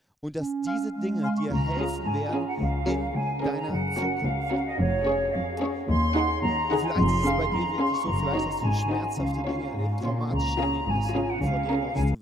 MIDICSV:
0, 0, Header, 1, 9, 480
1, 0, Start_track
1, 0, Key_signature, -5, "major"
1, 0, Tempo, 557103
1, 340, Time_signature, 2, 2, 24, 8
1, 1780, Tempo, 545951
1, 7060, Tempo, 556586
1, 10577, End_track
2, 0, Start_track
2, 0, Title_t, "Flute section"
2, 0, Program_c, 0, 73
2, 579, Note_on_c, 0, 80, 30
2, 631, Note_off_c, 0, 80, 0
2, 1060, Note_on_c, 0, 80, 39
2, 1061, Note_on_c, 0, 84, 61
2, 1112, Note_off_c, 0, 80, 0
2, 1113, Note_off_c, 0, 84, 0
2, 1184, Note_on_c, 0, 85, 50
2, 1235, Note_off_c, 0, 85, 0
2, 1297, Note_on_c, 0, 82, 59
2, 1767, Note_off_c, 0, 82, 0
2, 1774, Note_on_c, 0, 80, 48
2, 2137, Note_off_c, 0, 80, 0
2, 2141, Note_on_c, 0, 78, 48
2, 2194, Note_off_c, 0, 78, 0
2, 2258, Note_on_c, 0, 77, 54
2, 2728, Note_off_c, 0, 77, 0
2, 2738, Note_on_c, 0, 80, 58
2, 2967, Note_off_c, 0, 80, 0
2, 2978, Note_on_c, 0, 80, 52
2, 3097, Note_off_c, 0, 80, 0
2, 3103, Note_on_c, 0, 82, 58
2, 3220, Note_off_c, 0, 82, 0
2, 3227, Note_on_c, 0, 78, 66
2, 3697, Note_off_c, 0, 78, 0
2, 3705, Note_on_c, 0, 77, 62
2, 4064, Note_off_c, 0, 77, 0
2, 4067, Note_on_c, 0, 75, 58
2, 4183, Note_off_c, 0, 75, 0
2, 4183, Note_on_c, 0, 73, 71
2, 4652, Note_off_c, 0, 73, 0
2, 4663, Note_on_c, 0, 77, 61
2, 4903, Note_off_c, 0, 77, 0
2, 5137, Note_on_c, 0, 84, 92
2, 5587, Note_off_c, 0, 84, 0
2, 5624, Note_on_c, 0, 82, 77
2, 5982, Note_off_c, 0, 82, 0
2, 5985, Note_on_c, 0, 80, 63
2, 6037, Note_off_c, 0, 80, 0
2, 6103, Note_on_c, 0, 84, 86
2, 6571, Note_off_c, 0, 84, 0
2, 6577, Note_on_c, 0, 82, 66
2, 6818, Note_off_c, 0, 82, 0
2, 6819, Note_on_c, 0, 84, 65
2, 6937, Note_off_c, 0, 84, 0
2, 6942, Note_on_c, 0, 85, 59
2, 7057, Note_on_c, 0, 82, 76
2, 7061, Note_off_c, 0, 85, 0
2, 7537, Note_off_c, 0, 82, 0
2, 7540, Note_on_c, 0, 80, 62
2, 8024, Note_off_c, 0, 80, 0
2, 8024, Note_on_c, 0, 77, 47
2, 8503, Note_off_c, 0, 77, 0
2, 8761, Note_on_c, 0, 84, 44
2, 8812, Note_off_c, 0, 84, 0
2, 8886, Note_on_c, 0, 85, 36
2, 8938, Note_off_c, 0, 85, 0
2, 8997, Note_on_c, 0, 82, 78
2, 9465, Note_off_c, 0, 82, 0
2, 9478, Note_on_c, 0, 80, 63
2, 9833, Note_off_c, 0, 80, 0
2, 9834, Note_on_c, 0, 78, 62
2, 9949, Note_on_c, 0, 77, 69
2, 9951, Note_off_c, 0, 78, 0
2, 10413, Note_off_c, 0, 77, 0
2, 10419, Note_on_c, 0, 80, 65
2, 10473, Note_off_c, 0, 80, 0
2, 10577, End_track
3, 0, Start_track
3, 0, Title_t, "Oboe"
3, 0, Program_c, 1, 68
3, 579, Note_on_c, 1, 77, 35
3, 665, Note_off_c, 1, 77, 0
3, 1069, Note_on_c, 1, 77, 37
3, 1154, Note_off_c, 1, 77, 0
3, 10577, End_track
4, 0, Start_track
4, 0, Title_t, "Violin section"
4, 0, Program_c, 2, 48
4, 1547, Note_on_c, 2, 68, 39
4, 1721, Note_off_c, 2, 68, 0
4, 2017, Note_on_c, 2, 68, 36
4, 2197, Note_off_c, 2, 68, 0
4, 2500, Note_on_c, 2, 70, 41
4, 2678, Note_off_c, 2, 70, 0
4, 2979, Note_on_c, 2, 70, 38
4, 3159, Note_off_c, 2, 70, 0
4, 3470, Note_on_c, 2, 70, 44
4, 3646, Note_off_c, 2, 70, 0
4, 3954, Note_on_c, 2, 70, 41
4, 4127, Note_off_c, 2, 70, 0
4, 4424, Note_on_c, 2, 73, 50
4, 4601, Note_off_c, 2, 73, 0
4, 4910, Note_on_c, 2, 73, 49
4, 5086, Note_off_c, 2, 73, 0
4, 5387, Note_on_c, 2, 78, 58
4, 5564, Note_off_c, 2, 78, 0
4, 5869, Note_on_c, 2, 78, 48
4, 6044, Note_off_c, 2, 78, 0
4, 6347, Note_on_c, 2, 77, 55
4, 6522, Note_off_c, 2, 77, 0
4, 6817, Note_on_c, 2, 77, 46
4, 6997, Note_off_c, 2, 77, 0
4, 7297, Note_on_c, 2, 73, 48
4, 7476, Note_off_c, 2, 73, 0
4, 7790, Note_on_c, 2, 72, 35
4, 7966, Note_off_c, 2, 72, 0
4, 8273, Note_on_c, 2, 73, 37
4, 8452, Note_off_c, 2, 73, 0
4, 8759, Note_on_c, 2, 73, 33
4, 8938, Note_off_c, 2, 73, 0
4, 9244, Note_on_c, 2, 68, 48
4, 9418, Note_off_c, 2, 68, 0
4, 9718, Note_on_c, 2, 68, 42
4, 9892, Note_off_c, 2, 68, 0
4, 10199, Note_on_c, 2, 70, 46
4, 10369, Note_off_c, 2, 70, 0
4, 10577, End_track
5, 0, Start_track
5, 0, Title_t, "Violin section"
5, 0, Program_c, 3, 48
5, 1536, Note_on_c, 3, 65, 37
5, 1715, Note_off_c, 3, 65, 0
5, 2020, Note_on_c, 3, 65, 40
5, 2198, Note_off_c, 3, 65, 0
5, 2502, Note_on_c, 3, 68, 39
5, 2679, Note_off_c, 3, 68, 0
5, 2975, Note_on_c, 3, 68, 43
5, 3157, Note_off_c, 3, 68, 0
5, 3460, Note_on_c, 3, 66, 46
5, 3641, Note_off_c, 3, 66, 0
5, 3936, Note_on_c, 3, 66, 47
5, 4118, Note_off_c, 3, 66, 0
5, 4416, Note_on_c, 3, 68, 56
5, 4597, Note_off_c, 3, 68, 0
5, 4893, Note_on_c, 3, 68, 51
5, 5077, Note_off_c, 3, 68, 0
5, 5378, Note_on_c, 3, 68, 53
5, 5560, Note_off_c, 3, 68, 0
5, 5857, Note_on_c, 3, 68, 55
5, 6038, Note_off_c, 3, 68, 0
5, 6343, Note_on_c, 3, 68, 50
5, 6520, Note_off_c, 3, 68, 0
5, 6820, Note_on_c, 3, 68, 51
5, 6999, Note_off_c, 3, 68, 0
5, 7298, Note_on_c, 3, 66, 43
5, 7477, Note_off_c, 3, 66, 0
5, 7785, Note_on_c, 3, 66, 37
5, 7963, Note_off_c, 3, 66, 0
5, 8273, Note_on_c, 3, 65, 37
5, 8452, Note_off_c, 3, 65, 0
5, 8758, Note_on_c, 3, 65, 32
5, 8937, Note_off_c, 3, 65, 0
5, 9238, Note_on_c, 3, 65, 48
5, 9415, Note_off_c, 3, 65, 0
5, 9710, Note_on_c, 3, 65, 45
5, 9888, Note_off_c, 3, 65, 0
5, 10183, Note_on_c, 3, 68, 46
5, 10361, Note_off_c, 3, 68, 0
5, 10577, End_track
6, 0, Start_track
6, 0, Title_t, "Viola section"
6, 0, Program_c, 4, 48
6, 1545, Note_on_c, 4, 61, 42
6, 1720, Note_off_c, 4, 61, 0
6, 2021, Note_on_c, 4, 61, 43
6, 2199, Note_off_c, 4, 61, 0
6, 2502, Note_on_c, 4, 61, 47
6, 2679, Note_off_c, 4, 61, 0
6, 2983, Note_on_c, 4, 61, 45
6, 3161, Note_off_c, 4, 61, 0
6, 3466, Note_on_c, 4, 61, 50
6, 3644, Note_off_c, 4, 61, 0
6, 3946, Note_on_c, 4, 61, 50
6, 4123, Note_off_c, 4, 61, 0
6, 4426, Note_on_c, 4, 61, 51
6, 4603, Note_off_c, 4, 61, 0
6, 4900, Note_on_c, 4, 61, 54
6, 5080, Note_off_c, 4, 61, 0
6, 5385, Note_on_c, 4, 63, 60
6, 5563, Note_off_c, 4, 63, 0
6, 5865, Note_on_c, 4, 63, 56
6, 6042, Note_off_c, 4, 63, 0
6, 6336, Note_on_c, 4, 61, 56
6, 6516, Note_off_c, 4, 61, 0
6, 6818, Note_on_c, 4, 61, 50
6, 6998, Note_off_c, 4, 61, 0
6, 7300, Note_on_c, 4, 63, 48
6, 7478, Note_off_c, 4, 63, 0
6, 7782, Note_on_c, 4, 63, 40
6, 7962, Note_off_c, 4, 63, 0
6, 8266, Note_on_c, 4, 61, 39
6, 8449, Note_off_c, 4, 61, 0
6, 8764, Note_on_c, 4, 61, 35
6, 8941, Note_off_c, 4, 61, 0
6, 9236, Note_on_c, 4, 61, 50
6, 9414, Note_off_c, 4, 61, 0
6, 9718, Note_on_c, 4, 61, 53
6, 9892, Note_off_c, 4, 61, 0
6, 10190, Note_on_c, 4, 61, 51
6, 10364, Note_off_c, 4, 61, 0
6, 10577, End_track
7, 0, Start_track
7, 0, Title_t, "Clarinet"
7, 0, Program_c, 5, 71
7, 342, Note_on_c, 5, 61, 45
7, 740, Note_off_c, 5, 61, 0
7, 823, Note_on_c, 5, 56, 44
7, 1223, Note_off_c, 5, 56, 0
7, 10577, End_track
8, 0, Start_track
8, 0, Title_t, "Cello section"
8, 0, Program_c, 6, 48
8, 1295, Note_on_c, 6, 37, 50
8, 1676, Note_off_c, 6, 37, 0
8, 1776, Note_on_c, 6, 44, 47
8, 2158, Note_off_c, 6, 44, 0
8, 2252, Note_on_c, 6, 37, 54
8, 2634, Note_off_c, 6, 37, 0
8, 2732, Note_on_c, 6, 37, 47
8, 3116, Note_off_c, 6, 37, 0
8, 3213, Note_on_c, 6, 42, 52
8, 3599, Note_off_c, 6, 42, 0
8, 3699, Note_on_c, 6, 37, 53
8, 4080, Note_off_c, 6, 37, 0
8, 4177, Note_on_c, 6, 41, 65
8, 4559, Note_off_c, 6, 41, 0
8, 4660, Note_on_c, 6, 41, 56
8, 5041, Note_off_c, 6, 41, 0
8, 5142, Note_on_c, 6, 39, 69
8, 5523, Note_off_c, 6, 39, 0
8, 5622, Note_on_c, 6, 39, 63
8, 6001, Note_off_c, 6, 39, 0
8, 6097, Note_on_c, 6, 41, 68
8, 6477, Note_off_c, 6, 41, 0
8, 6576, Note_on_c, 6, 41, 56
8, 6957, Note_off_c, 6, 41, 0
8, 7058, Note_on_c, 6, 42, 59
8, 7437, Note_off_c, 6, 42, 0
8, 7534, Note_on_c, 6, 44, 48
8, 7919, Note_off_c, 6, 44, 0
8, 8022, Note_on_c, 6, 49, 45
8, 8409, Note_off_c, 6, 49, 0
8, 8512, Note_on_c, 6, 44, 36
8, 8740, Note_off_c, 6, 44, 0
8, 8760, Note_on_c, 6, 46, 34
8, 8995, Note_off_c, 6, 46, 0
8, 9003, Note_on_c, 6, 49, 56
8, 9378, Note_off_c, 6, 49, 0
8, 9479, Note_on_c, 6, 44, 53
8, 9853, Note_off_c, 6, 44, 0
8, 9954, Note_on_c, 6, 49, 61
8, 10327, Note_off_c, 6, 49, 0
8, 10424, Note_on_c, 6, 49, 56
8, 10577, Note_off_c, 6, 49, 0
8, 10577, End_track
9, 0, Start_track
9, 0, Title_t, "Double bass section"
9, 0, Program_c, 7, 48
9, 1302, Note_on_c, 7, 37, 47
9, 1680, Note_off_c, 7, 37, 0
9, 2258, Note_on_c, 7, 37, 51
9, 2637, Note_off_c, 7, 37, 0
9, 3221, Note_on_c, 7, 30, 52
9, 3603, Note_off_c, 7, 30, 0
9, 4186, Note_on_c, 7, 29, 65
9, 4563, Note_off_c, 7, 29, 0
9, 5142, Note_on_c, 7, 39, 64
9, 5523, Note_off_c, 7, 39, 0
9, 6099, Note_on_c, 7, 29, 69
9, 6479, Note_off_c, 7, 29, 0
9, 7061, Note_on_c, 7, 30, 61
9, 7438, Note_off_c, 7, 30, 0
9, 7538, Note_on_c, 7, 32, 48
9, 7921, Note_off_c, 7, 32, 0
9, 8022, Note_on_c, 7, 37, 40
9, 8409, Note_off_c, 7, 37, 0
9, 8999, Note_on_c, 7, 37, 53
9, 9375, Note_off_c, 7, 37, 0
9, 9476, Note_on_c, 7, 32, 55
9, 9851, Note_off_c, 7, 32, 0
9, 9953, Note_on_c, 7, 37, 57
9, 10326, Note_off_c, 7, 37, 0
9, 10424, Note_on_c, 7, 37, 61
9, 10577, Note_off_c, 7, 37, 0
9, 10577, End_track
0, 0, End_of_file